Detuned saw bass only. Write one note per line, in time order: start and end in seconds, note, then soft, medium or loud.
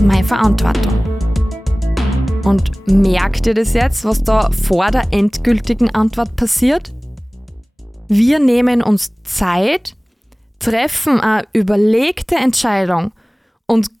0.13 0.25 A1 loud
0.44 0.55 A1 medium
0.59 0.71 A1 medium
0.75 0.86 G1 loud
0.90 1.01 A1 medium
1.21 1.32 A1 medium
1.36 1.47 A1 loud
1.67 1.78 A1 medium
1.82 1.93 A1 medium
1.97 2.09 C2 loud
2.13 2.24 C2 medium
2.43 2.55 C2 medium
2.58 2.70 E1 loud
2.89 3.00 E1 medium
3.05 3.16 E1 medium
3.20 3.31 E1 loud
3.35 3.46 E1 medium
3.66 3.77 E1 medium
3.81 3.92 E1 loud
4.12 4.23 E1 medium
4.27 4.38 E1 medium
4.42 4.53 E1 medium
4.58 4.69 D1 medium
4.88 4.99 E1 medium
5.03 5.15 E1 loud
5.34 5.45 E1 medium
5.49 5.61 E1 medium
5.65 5.76 D1 loud
5.80 5.91 E1 medium
6.11 6.22 E1 medium
6.26 6.37 E1 medium
6.56 6.68 E1 medium
6.72 6.83 E1 medium
6.87 6.98 B1 loud
7.02 7.14 B1 medium
7.33 7.44 B1 medium
7.48 7.60 A1 loud
7.79 7.90 A1 medium
7.94 8.05 A1 medium
8.10 8.21 A1 medium
8.25 8.36 A1 medium
8.55 8.67 A1 medium
8.71 8.82 A1 loud
9.01 9.13 A1 medium
9.17 9.28 A1 medium
9.32 9.43 A1 loud
9.47 9.58 G1 medium
9.78 9.89 A1 medium
9.93 10.04 A1 loud
10.24 10.35 A1 medium
10.39 10.50 A1 medium
10.55 10.66 G1 medium
10.70 10.81 A1 medium
11.01 11.12 A1 medium
11.16 11.27 A1 medium
11.46 11.57 A1 medium
11.61 11.73 A1 medium
11.77 11.88 A1 medium
11.92 12.03 A2 medium
12.23 12.34 G1 medium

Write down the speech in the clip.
meine Verantwortung. Und merkt ihr das jetzt, was da vor der endgültigen Antwort passiert? Wir nehmen uns Zeit, treffen eine überlegte Entscheidung und